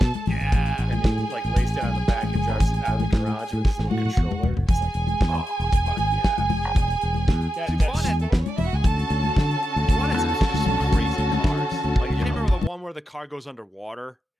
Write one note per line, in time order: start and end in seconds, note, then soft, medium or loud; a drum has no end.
0.00 0.11 B2 medium
0.00 0.25 A4 medium
0.00 0.25 A5 medium
0.00 kick loud
0.00 snare loud
0.14 closed hi-hat medium
0.14 muted conga soft
0.14 high conga medium
0.26 0.37 A1 medium
0.26 3.86 G#4 medium
0.26 3.87 G#5 medium
0.26 snare soft
0.26 open hi-hat medium
0.26 high conga medium
0.26 low conga medium
0.40 0.49 G#1 medium
0.40 closed hi-hat soft
0.52 0.71 A1 loud
0.52 kick loud
0.52 closed hi-hat medium
0.52 muted conga soft
0.52 low conga medium
0.66 closed hi-hat medium
0.78 0.97 A1 loud
0.78 closed hi-hat medium
0.92 closed hi-hat soft
0.92 high conga medium
1.04 1.23 A2 loud
1.04 kick loud
1.04 snare loud
1.04 muted conga soft
1.18 closed hi-hat soft
1.18 muted conga soft
1.18 high conga soft
1.30 closed hi-hat medium
1.44 1.53 A1 medium
1.44 closed hi-hat soft
1.56 1.75 A1 loud
1.56 kick loud
1.56 closed hi-hat medium
1.56 muted conga soft
1.70 closed hi-hat medium
1.81 2.01 B1 medium
1.81 closed hi-hat medium
1.81 high conga medium
1.95 closed hi-hat soft
2.08 kick loud
2.08 snare loud
2.08 muted conga soft
2.21 2.31 A1 medium
2.21 closed hi-hat medium
2.21 muted conga soft
2.21 high conga medium
2.33 2.49 F#1 medium
2.33 open hi-hat medium
2.33 high conga medium
2.33 low conga medium
2.48 2.57 G#1 medium
2.48 closed hi-hat soft
2.60 2.79 A1 loud
2.60 kick loud
2.60 closed hi-hat medium
2.60 low conga medium
2.74 closed hi-hat soft
2.74 muted conga soft
2.85 3.06 A1 loud
2.85 closed hi-hat medium
3.00 closed hi-hat soft
3.00 high conga medium
3.13 3.31 A2 medium
3.13 kick loud
3.13 snare loud
3.13 muted conga soft
3.26 closed hi-hat soft
3.26 high conga soft
3.39 open hi-hat medium
3.53 3.61 A2 medium
3.53 closed hi-hat soft
3.65 kick loud
3.65 snare medium
3.65 muted conga soft
3.79 3.87 A1 medium
3.79 snare medium
3.79 muted conga soft
3.91 4.09 A2 medium
3.91 4.41 F#4 medium
3.91 4.41 F#5 medium
3.91 high tom medium
3.91 high conga medium
4.05 high tom medium
4.17 4.27 E2 medium
4.17 kick loud
4.17 mid tom medium
4.17 muted conga soft
4.31 mid tom medium
4.31 muted conga soft
4.31 high conga medium
4.43 4.53 E1 medium
4.43 floor tom medium
4.43 high conga medium
4.43 low conga medium
4.57 4.65 F#1 medium
4.57 floor tom medium
4.68 4.87 E1 loud
4.68 8.15 G#4 medium
4.68 8.15 G#5 loud
4.68 kick loud
4.68 closed hi-hat medium
4.68 low conga medium
4.82 closed hi-hat soft
4.82 muted conga soft
4.94 5.13 E1 medium
4.94 closed hi-hat medium
5.07 closed hi-hat soft
5.07 high conga medium
5.21 5.39 E2 medium
5.21 kick loud
5.21 snare loud
5.21 muted conga soft
5.35 closed hi-hat soft
5.35 muted conga soft
5.47 closed hi-hat medium
5.60 5.68 E1 medium
5.60 closed hi-hat soft
5.72 5.91 E1 medium
5.72 kick loud
5.72 closed hi-hat medium
5.72 muted conga soft
5.85 closed hi-hat medium
5.85 muted conga soft
5.97 6.17 G#1 medium
5.97 closed hi-hat medium
5.97 high conga medium
6.12 closed hi-hat soft
6.24 kick loud
6.24 snare loud
6.24 muted conga soft
6.38 6.51 F#1 medium
6.38 closed hi-hat medium
6.38 high conga medium
6.49 6.65 E1 loud
6.49 open hi-hat medium
6.49 high conga medium
6.49 low conga medium
6.64 6.73 F#1 loud
6.64 closed hi-hat soft
6.75 6.94 E1 loud
6.75 kick loud
6.75 closed hi-hat medium
6.75 muted conga soft
6.75 low conga medium
6.88 closed hi-hat medium
6.88 muted conga soft
7.01 7.30 E1 medium
7.01 closed hi-hat medium
7.14 closed hi-hat soft
7.14 high conga medium
7.28 7.46 E2 medium
7.28 kick loud
7.28 snare loud
7.41 closed hi-hat soft
7.41 muted conga soft
7.54 closed hi-hat medium
7.68 7.77 E2 medium
7.68 closed hi-hat soft
7.79 kick loud
7.79 closed hi-hat loud
7.79 muted conga soft
7.93 8.03 E1 loud
7.93 closed hi-hat medium
7.93 muted conga soft
8.04 8.25 E2 medium
8.04 closed hi-hat medium
8.04 high conga medium
8.19 8.31 A3 medium
8.19 8.31 A4 medium
8.19 closed hi-hat soft
8.31 8.42 E2 medium
8.31 8.40 B3 medium
8.31 8.40 B4 medium
8.31 kick medium
8.31 snare loud
8.40 8.49 C#4 medium
8.40 8.49 C#5 medium
8.46 8.58 D4 medium
8.46 8.58 D5 medium
8.46 closed hi-hat medium
8.46 high conga medium
8.57 8.68 E1 medium
8.57 8.66 E4 medium
8.57 8.66 E5 medium
8.57 open hi-hat medium
8.57 high conga medium
8.57 low conga medium
8.66 8.75 F#4 medium
8.66 8.75 F#5 medium
8.72 8.81 C#2 loud
8.72 8.84 G#4 medium
8.72 8.84 G#5 medium
8.72 closed hi-hat soft
8.82 9.03 D2 loud
8.82 12.67 D3 medium
8.82 12.67 C#4 medium
8.82 12.67 F#4 medium
8.82 12.67 A4 loud
8.82 12.67 A5 loud
8.82 kick loud
8.82 closed hi-hat medium
8.82 low conga medium
8.97 closed hi-hat medium
8.97 muted conga soft
9.10 9.29 D2 loud
9.10 closed hi-hat medium
9.24 closed hi-hat soft
9.24 high conga medium
9.36 9.55 D3 loud
9.36 kick loud
9.36 snare loud
9.50 closed hi-hat soft
9.50 muted conga soft
9.63 closed hi-hat medium
9.76 9.85 D2 medium
9.76 closed hi-hat soft
9.87 10.14 D2 medium
9.87 kick loud
9.87 closed hi-hat medium
9.87 muted conga soft
10.01 closed hi-hat medium
10.01 muted conga soft
10.13 10.32 E2 medium
10.13 closed hi-hat medium
10.13 high conga medium
10.29 closed hi-hat soft
10.41 kick loud
10.41 snare loud
10.54 10.62 D2 medium
10.54 closed hi-hat soft
10.54 muted conga soft
10.54 high conga medium
10.66 10.76 B1 loud
10.66 open hi-hat medium
10.66 high conga medium
10.66 low conga medium
10.80 10.89 C#2 medium
10.80 closed hi-hat medium
10.92 11.11 D2 loud
10.92 kick loud
10.92 closed hi-hat medium
10.92 muted conga soft
10.92 low conga medium
11.05 closed hi-hat medium
11.05 muted conga soft
11.18 11.36 D2 loud
11.18 closed hi-hat medium
11.32 closed hi-hat soft
11.32 high conga medium
11.44 11.63 D3 loud
11.44 kick loud
11.44 snare loud
11.58 closed hi-hat soft
11.58 muted conga soft
11.69 open hi-hat medium
11.69 low conga medium
11.84 11.93 D2 medium
11.84 closed hi-hat soft
11.96 kick loud
11.96 high tom medium
11.96 muted conga soft
12.10 12.22 C#2 medium
12.10 muted conga soft
12.21 12.32 D2 loud
12.21 mid tom medium
12.21 high conga medium
12.36 12.44 D2 medium
12.47 kick loud
12.47 mid tom medium
12.61 12.67 F#1 medium
12.61 mid tom medium
12.61 muted conga soft
12.61 high conga medium